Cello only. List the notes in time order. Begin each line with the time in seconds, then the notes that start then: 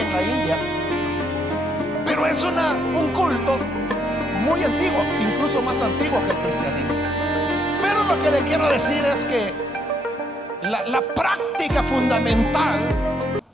Already playing: D#4
0.92 D4
1.21 C4
1.52 G#3
2.11 C4
3.31 A#3
3.61 G#3
3.91 A#3
4.51 D4
5.71 C4
6.00 A#3
6.31 A#3
6.91 D4
8.10 C4
8.41 A#3
8.71 A#3
11.70 D#4
12.30 D4
12.90 C4